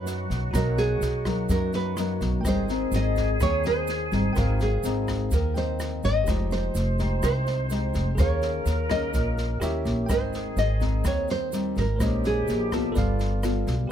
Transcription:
Already playing: F#2 F#3 D#4 F#4 B4 C#5 D#5 A#5
0.06 snare, shaker
0.30 B1, kick, snare, shaker
0.51 B1 B2 F#3 A#3 D#4 F#4 A#5, kick, cross-stick, snare, shaker
0.55 A#4 C#5 D#5
0.78 G#4, snare, shaker
1.01 B1, snare, shaker
1.25 F#3 A#3 D#4, kick, cross-stick, snare, shaker
1.49 F#2 A#4, kick, snare, shaker
1.73 B4, snare, shaker
1.97 F#3 A#3 D#4, cross-stick, snare, shaker
2.21 B1, kick, snare, shaker
2.41 G#1 G#2 C4 A#4 G5, cross-stick, snare
2.45 G3 D#4 G#4 C5 D#5, kick, shaker
2.69 C4 D#4, snare, shaker
2.92 G#1, snare, shaker
2.96 D#5
3.16 kick, snare, shaker
3.40 D#2 D#3 C4 D#4 C#5, kick, cross-stick, snare, shaker
3.64 C5, snare, shaker
3.87 snare, shaker
4.12 G#1 G3 C4 D#4, kick, snare, shaker
4.33 G#1 G#2 C4 D#4 A#4 G5, kick, cross-stick, snare, shaker
4.37 A#4 C5 F5
4.60 G#4, snare, shaker
4.83 G#1 C4 D#4, snare, shaker
5.08 kick, cross-stick, snare, shaker
5.31 D#2 D#3 A#4, kick, snare, shaker
5.54 C4 D#4 A#4 C5 D#5 G5, snare, shaker
5.79 cross-stick, snare, shaker
6.03 G#1 D#5, kick, snare, shaker
6.24 F1 F3 G#3 D#4 G4 C5, kick, cross-stick, snare, shaker
6.28 C5 D#5
6.51 C5, snare, shaker
6.75 F1, snare, shaker
6.99 G#3 D#4 G4, kick, snare, shaker
7.22 C2 C3 C5, kick, cross-stick, snare, shaker
7.46 snare, shaker
7.70 G#3 D#4 G4, snare, shaker
7.94 F1, kick, snare, shaker
8.15 D#2 D#3 G#4 A#4, kick, cross-stick, snare, shaker
8.19 A#3 C#4 G#4 C#5 F5
8.42 snare, shaker
8.65 D#2, snare, shaker
8.90 A#3 C#4 G#4 D#5, kick, cross-stick, snare, shaker
9.13 A#1 A#2, kick, snare, shaker
9.38 snare, shaker
9.60 D#2 C#4 E4 G4 A#4 C#5 E5, cross-stick, snare, shaker
9.85 A#1, kick, snare, shaker
10.06 G#1 G#2 C4 D#4 G#4 A#4 C5 G5, kick, cross-stick, snare, shaker
10.11 C5 D#5
10.33 snare, shaker
10.56 G#1 D#5, snare, shaker
10.80 C4 D#4, kick, snare, shaker
11.04 D#2 D#3 C#5, kick, cross-stick, snare, shaker
11.28 C5, snare, shaker
11.52 G3 C4 D#4, snare, shaker
11.76 G#1 A#4, kick, snare, shaker
11.96 A#1 A#2 G4 A#4 C5, shaker
12.00 G#3 C#4 D#4 C#5 D#5, kick, cross-stick, snare
12.24 G#4, snare, shaker
12.48 A#1, snare, shaker
12.72 B3 F4 A4, kick, cross-stick, snare, shaker
12.92 G1 G3 F4 A4 B4 D5, kick, snare, shaker
12.98 F5
13.19 snare, shaker
13.43 B3 F4 A4, cross-stick, snare, shaker
13.67 B1, kick, snare, shaker
13.87 G4

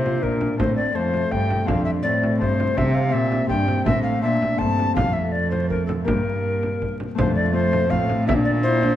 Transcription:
Already playing: A#2 C3 F3 D4 F4 A#4 C5
0.04 F4, frame drum
0.21 A#2 D4 F4 A#4, frame drum
0.41 frame drum
0.56 A2 C4 A4 C5, frame drum
0.60 A2
0.76 D5
0.94 F2 A3 C4 A4 C5
1.12 A3, frame drum
1.31 G2 G5, frame drum
1.50 frame drum
1.65 F2 C4 D4 A4 C5 F5, frame drum
1.85 E5
2.03 A2 C4 D5
2.23 frame drum
2.37 G2 C4 A4 C5
2.41 G2, frame drum
2.60 frame drum
2.73 C3 C4 G4 C5 E5
2.78 C4, frame drum
2.94 F5
3.10 A#2 C4 G4 C5 E5
3.32 frame drum
3.47 G2 C4 D4 G4 C5 G5, frame drum
3.68 C4, frame drum
3.83 A2 A3 C4 A4 C5 E5, frame drum
4.03 F5
4.21 A#2 C4 D4 A4 C5 E5
4.42 frame drum
4.56 G2 C4 A4 C5 A5, frame drum
4.61 G2 C4
4.79 frame drum
4.93 F2 A3 C4 A4 F5, frame drum
5.13 E5
5.32 D5
5.51 C5, frame drum
5.70 A#4, frame drum
5.86 A4, frame drum
6.04 G2 A#3 G4 A#4
6.08 A#3, frame drum
6.63 frame drum
6.82 frame drum
7.00 frame drum
7.15 F2 A3 C4 F4 C5, frame drum
7.35 D5
7.51 A3 C4 F4 C5
7.73 frame drum
7.89 A2 A3 C4 F4 F5, frame drum
8.08 C4, frame drum
8.24 A#2 D4 F4 E5
8.29 frame drum
8.45 D5
8.63 E4 C5
8.83 D4, frame drum

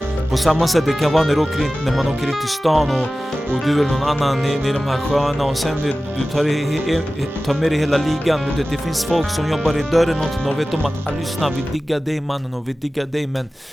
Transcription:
Already playing: A3 D4 D#4 G4
0.02 C2, cowbell, short guiro
0.16 cowbell, high conga, low conga, long guiro
0.30 A3 D4 D#4 G4, high conga
0.44 A#1, cowbell, high conga, short guiro
0.59 F#4, cowbell, high conga, short guiro
0.73 G#3 C4 D4 G4, cowbell, high conga, long guiro
0.87 G#3 C4 D4 G4 G#4, cowbell, high conga
1.02 G#3 C4 D4 G4 A4, cowbell, high conga, short guiro
1.16 F2 A#4, cowbell, high conga, short guiro
1.30 G#4, cowbell, high conga, long guiro
1.44 G#3 C4 D4 G4 A#4, high conga
1.59 A#1 C5, cowbell, high conga, short guiro
1.73 A4, cowbell, high conga, short guiro
1.88 A#1 A#3 D4 F4 A#4, cowbell, high conga, long guiro
2.02 A#1 A#3 D4 F4, cowbell, high conga, long guiro
2.18 F4
2.32 G#4
2.46 G4
2.75 A#1 A#3 D4 F4, cowbell, high conga, long guiro
2.88 D4
3.03 G#3 C4 D4 G4, high bongo, high conga, long guiro
3.18 G#3 C4 D4 G4, high conga
3.32 G#3 A#3 C4 D4 G4, high bongo, high conga, short guiro
3.46 F2 C4, high bongo, high conga, short guiro
3.61 D4, high bongo, high conga
3.75 G#3 C4 D4 G4, high bongo, high conga
3.88 A#1, high bongo, low bongo, high conga, short guiro
4.03 A#3, high bongo, high conga, short guiro
4.18 G#3 C4 D4 G4, high bongo, high conga, long guiro
4.33 G#3 A#3 C4 D4 G4, high conga
4.46 G#3 C4 D4 G4, high bongo, high conga, short guiro
4.60 F2 G#3, high bongo, high conga, short guiro
4.76 high bongo, high conga, low conga, long guiro
4.90 G#3 C4 D4 G4, high bongo, high conga
5.04 A#1, high bongo, low bongo, high conga, short guiro
5.19 A#3, high bongo, high conga, short guiro
5.33 G#3 C4 D4 G4, high bongo, high conga, long guiro
5.47 G#3 C4 D4 G4, high conga
5.61 G#3 C4 D4 G4, high bongo, high conga, short guiro
5.76 F2 G3, high bongo, high conga, short guiro
5.90 high bongo, high conga, long guiro
6.05 G3 C4 D4 F4, high bongo, high conga
6.19 A#1, high bongo, low bongo, high conga, short guiro
6.34 high bongo, high conga, short guiro
6.48 G#3 C4 D4 G4, high bongo, high conga, long guiro
6.63 G#3 C4 D4 G4, high conga
6.77 G#3 C4 D4 G4, high bongo, high conga, short guiro
6.92 F2, high bongo, high conga, short guiro
7.07 high bongo, high conga, low conga, long guiro
7.20 G#3 C4 D4 G4, high bongo, high conga, low conga
7.36 D#2, high bongo, low bongo, high conga, short guiro
7.49 C#4, high bongo, short guiro
7.64 G3 C4 C#4 F4, high bongo, high conga, long guiro
7.78 G3 C4 C#4 F4, high conga
7.93 G3 C4 C#4 F4, high bongo, high conga, short guiro
8.08 A#1, high bongo, high conga, short guiro
8.22 A#3, high bongo, high conga, long guiro
8.36 G3 C4 C#4 F4, high bongo, high conga
8.50 A#1, high bongo, low bongo, high conga, short guiro
8.58 B3
8.64 C4, high bongo, high conga, short guiro
8.79 G3 G#3 C4 D4, high bongo, high conga, long guiro
8.94 G3 G#3 A#3 C4 D4, high conga
9.08 G3 G#3 A#3 C4 D4, high bongo, high conga, short guiro
9.22 F2 G#3, high bongo, high conga, short guiro
9.36 high bongo, high conga, low conga, long guiro
9.51 G3 G#3 A#3 C4 D4, high bongo, high conga, low conga
9.65 A#1, high bongo, low bongo, high conga, short guiro
9.79 D4, high bongo, short guiro
9.93 G3 G#3 C4 D4, high bongo, high conga, long guiro
10.09 G3 G#3 C4 D4, high conga
10.22 G3 G#3 C4 D4, high bongo, high conga, short guiro
10.36 A#2, high bongo, high conga, short guiro
10.51 high bongo, high conga, long guiro
10.65 G3 G#3 C4 D4, high bongo, high conga
10.80 G2, high bongo, low bongo, high conga, short guiro
10.94 high bongo, high conga, short guiro
11.08 F3 G3 B3 D4, high bongo, high conga, long guiro
11.23 F3 G3 B3 D4, high conga
11.38 F3 G3 B3 F4, high bongo, high conga, short guiro
11.51 D2, high bongo, high conga, short guiro
11.66 high bongo, high conga, low conga, long guiro

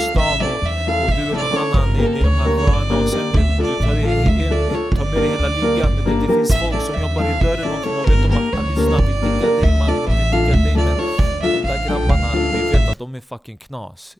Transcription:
Already playing: A3 D4 F4 A4 F5
0.07 snare
0.15 A1 E5, kick
0.29 snare
0.40 A3 C#4 E4 A4 D5, snare
0.62 E2 E5, snare
0.76 snare
0.87 A3 C#4 E4 A4 F5, snare
0.99 snare
1.08 A1 E5, kick
1.20 snare
1.31 A3 C#4 E4 A4, snare
1.36 D5
1.42 snare
1.52 A3 C#4 E4 A4 C#5, snare
1.74 G1 A#4, kick
1.85 snare
1.98 A#3 D4 G4 A#4, snare
2.06 A4
2.13 A#4
2.20 D2 C#5, snare
2.33 snare
2.44 A#3 D4 G4 A#4, snare
2.56 C#5, snare
2.67 G1, kick
2.72 D5
2.79 snare
2.90 A#3 D4 G4 A#4, snare
3.01 snare
3.12 A#3 D4 G4 A#4, snare
3.33 D2 E5, kick
3.48 snare
3.58 A3 D4 F4 A4 D5, snare
3.80 A1 E5, snare
3.93 snare
4.03 A3 D4 F4 A4, snare
4.07 F5
4.16 snare
4.26 D2 E5, kick
4.37 snare
4.50 A3 D4 F4 A4 D5, snare
4.60 snare
4.70 A3 D4 F4 A4, snare
4.75 C#5
4.92 G1 D5, kick
5.04 snare
5.16 A#3 D4 G4 A#4, snare
5.27 snare
5.38 D2, snare
5.49 snare
5.62 A#3 D4 G4 A#4, snare
5.74 snare
5.84 G1, kick
5.96 snare
6.05 A#3 D4 G4 A#4, snare
6.19 snare
6.28 A#3 D4 G4 A#4, snare
6.50 A1 E5, kick
6.63 snare
6.72 A3 C#4 E4 A4 D5, snare
6.94 E2 E5, snare
7.09 snare
7.17 A3 C#4 E4 F5
7.22 A4
7.31 snare
7.40 A1 E5, kick
7.53 snare
7.63 A3 C#4 E4 A4 D5
7.83 A3 C#4 E4 A4 C#5, snare
8.04 G1 A#4, kick
8.20 snare
8.29 A#3 D4 G4 A#4, snare
8.53 D2 C#5, snare
8.65 snare
8.76 A#3 D4 G4 A#4, snare
8.85 C#5, snare
8.98 G1 D5, kick
9.11 snare
9.22 A#3 D4 G4 A#4, snare
9.32 snare
9.41 A#3 D4 G4 A#4, snare
9.62 D2 E5, kick
9.75 snare
9.87 A3 D4 F4 A4 D5, snare
10.08 A1 E5, snare
10.21 snare
10.32 A3 D4 F4 A4 F5, snare
10.43 snare
10.53 D2 E5, kick
10.66 snare
10.75 A3 D4 F4 A4 D5, snare
10.88 snare
10.97 A3 D4 F4 A4 C#5, snare
11.18 D2 D5, kick
11.31 snare
11.42 A3 D4 F4 A4 E5, snare
11.54 snare
11.64 A1 F5, snare
11.76 snare
11.88 A3 D4 F4 A4 G5, snare
12.00 snare
12.09 D2 F5, kick
12.21 snare
12.33 A3 D4 F4 A4, snare
12.43 snare
12.53 A3 D4 F4 A4, snare
12.64 snare
12.74 A1 E5, kick
12.87 snare

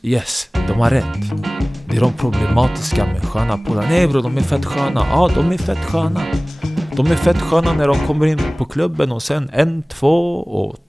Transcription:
0.54 D#2 F#3 C#4 F4 A#4, kick, closed hi-hat, claves
0.84 D#2, muted clean electric guitar stroke, snare, closed hi-hat
1.00 C#4 F4 A#4, closed hi-hat
1.14 G#2, muted clean electric guitar stroke, closed hi-hat, high conga, claves
1.29 D#3, muted clean electric guitar stroke
1.43 F#3 C#4 F4 A#4, snare, closed hi-hat, high conga, claves
1.59 C#3, muted clean electric guitar stroke, kick, snare, closed hi-hat
1.74 snare, closed hi-hat
1.89 D#3, muted clean electric guitar stroke, claves
2.03 muted clean electric guitar stroke, snare, closed hi-hat, high conga
2.19 C#3, muted clean electric guitar stroke, snare, closed hi-hat
2.32 D#2 F#3 C#4 F4 A#4, closed hi-hat
2.48 D#2 D#3, high conga, claves
2.62 D#3 F#3 C#4 F4 A#4, kick, closed hi-hat, high conga
2.78 muted clean electric guitar stroke, closed hi-hat
2.91 C#2 F3 B3 A#4, muted clean electric guitar stroke, kick, closed hi-hat, claves
3.21 muted clean electric guitar stroke, kick, snare, closed hi-hat
3.36 B3 D#4 A#4, kick, closed hi-hat
3.51 muted clean electric guitar stroke, closed hi-hat, high conga, claves
3.67 D#3, muted clean electric guitar stroke, snare, high conga
3.81 F3 B3 D#4 A#4, open hi-hat, high conga, claves
3.97 C#3, muted clean electric guitar stroke, kick, snare
4.11 closed hi-hat
4.26 D#3, muted clean electric guitar stroke, claves
4.39 F2, muted clean electric guitar stroke, snare, closed hi-hat, high conga
4.56 C#3, muted clean electric guitar stroke, snare, closed hi-hat
4.70 C#3 F3 B3 D#4 A#4, closed hi-hat
4.85 D#3, high conga, claves
5.00 C#2 F3 B3 D#4 A#4, kick, snare, open hi-hat, high conga
5.15 muted clean electric guitar stroke, closed hi-hat
5.29 D#2 F#3 C#4 F4 A#4, kick, closed hi-hat, claves, shekere
5.58 D#2, muted clean electric guitar stroke, snare, closed hi-hat, shekere
5.74 C#4 F4 A#4, closed hi-hat, shekere
5.87 G#2, muted clean electric guitar stroke, closed hi-hat, claves, shekere
6.03 D#3, muted clean electric guitar stroke
6.16 F#3 C#4 F4 A#4, closed hi-hat, high conga, claves, shekere
6.33 C#3, muted clean electric guitar stroke, kick, snare, closed hi-hat, shekere
6.47 closed hi-hat, shekere
6.62 D#3, muted clean electric guitar stroke, claves, shekere
6.76 muted clean electric guitar stroke, snare, closed hi-hat, high conga
6.92 C#3, muted clean electric guitar stroke, snare, closed hi-hat, shekere
7.05 D#2 F#3 C#4 F4 A#4, closed hi-hat, shekere
7.21 D#2 D#3, high conga, claves
7.34 D#3 F#3 C#4 F4 A#4, kick, closed hi-hat, high conga, shekere
7.50 muted clean electric guitar stroke, closed hi-hat, shekere
7.63 C#2 B2 C#3 F3 B3 C#4 F4, kick, snare, low conga, claves, shekere
7.93 C#2 B2 C#3 F3 B3 C#4 F4, kick, snare, low conga, claves, shekere
8.38 C#2 B2 C#3 F3 B3 C#4 F4, kick, snare, low conga, claves, shekere

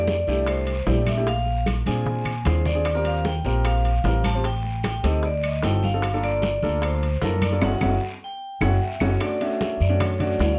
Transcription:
Already playing: F2 A3 D4 E4 G4 D5
0.07 high bongo, high conga, low timbale, short guiro
0.27 C2 A3 D4 E4 G4, high conga, short guiro
0.47 C5, high bongo, high conga, high timbale, long guiro, claves
0.67 high conga, high timbale
0.86 A#1 A3 D4 E4 G4 D5, high bongo, low bongo, high conga, low timbale, short guiro
1.07 E5, high conga, high timbale, short guiro, claves
1.17 A3 D4 E4 G4
1.27 F5, high bongo, high conga, high timbale, long guiro
1.46 high bongo, high conga
1.66 high bongo, high conga, high timbale, low timbale, short guiro, claves
1.86 A#2 C4 D4 F4 G#4 G#5, high bongo, high conga, high timbale, short guiro
2.06 high bongo, low conga, long guiro
2.25 low conga, high timbale, claves
2.45 D#2 C4 D4 F4 G#4 C5, high bongo, low bongo, low conga, high timbale, low timbale, short guiro
2.65 D5, high bongo, low conga, short guiro
2.74 C4 D4 F4 G#4
2.85 high bongo, high conga, high timbale, long guiro, claves
2.94 C4 F4 G4 A#4
3.05 F5, high conga, high timbale
3.24 G5, high bongo, high conga, low timbale, short guiro
3.44 A#1 C4 F4 G4 A#4, high conga, short guiro
3.65 F5, high bongo, high conga, high timbale, long guiro, claves
3.84 high conga, high timbale
4.04 A1 C4 F4 G4 A#4, high bongo, low bongo, high conga, low timbale, short guiro
4.24 A5, high conga, high timbale, short guiro, claves
4.34 C4 F4 G4 C5
4.44 G5, high bongo, high conga, high timbale, long guiro
4.64 high bongo, high conga
4.83 G5, high bongo, high conga, high timbale, low timbale, short guiro, claves
5.03 D2 C4 D#4 G4 A4 D#5, high bongo, high conga, high timbale, short guiro
5.23 D5, high bongo, high conga, long guiro
5.44 D#5, high conga, high timbale, claves
5.63 G1 C4 D#4 F#4 A4 G5, high bongo, low bongo, high conga, high timbale, low timbale, short guiro
5.83 F5, high bongo, high conga, short guiro
5.93 C4 D#4 F#4 A4
6.02 high bongo, high conga, high timbale, long guiro, claves
6.14 A#3 D4 F4 A4
6.23 D5, high conga, high timbale
6.42 high bongo, high conga, low timbale, short guiro
6.62 D2 A#3 D4 F4 A4, high conga, short guiro
6.82 C5, high bongo, high conga, high timbale, long guiro, claves
7.02 high conga, high timbale
7.22 F#2 A#3 D4 F4 A4 A#4, high bongo, low bongo, high conga, low timbale, short guiro
7.42 D5, high conga, high timbale, short guiro, claves
7.51 A#3 D4 F4 A4
7.61 F#1 C#4 E4 F#4 F#5, high bongo, high conga, high timbale, long guiro, claves
7.81 F#1 C#4 E4 F#4, high bongo, high conga, high timbale, long guiro, claves
8.24 G5
8.61 F#1 C#4 E4 F#4 F#5, high bongo, high conga, high timbale, long guiro, claves
8.82 E5
9.00 F#1 C#4 E4 F#4 C#5, high bongo, high conga, high timbale, long guiro, claves
9.20 A3 C#4 D4 F#4 D5, high bongo, high timbale, long guiro, claves
9.40 A3 C#4 D4 F#4 E5, high conga, high timbale
9.61 high bongo, high conga, low timbale, short guiro
9.80 F#2 D5, high conga, short guiro
9.89 A3 C#4 D4 F#4
10.00 C#5, high bongo, high conga, low conga, high timbale, long guiro, claves
10.19 A3 C#4 D4 F#4 D5, high conga, low conga, high timbale
10.39 D2 D5, high bongo, low bongo, high conga, low timbale, short guiro
10.53 F5

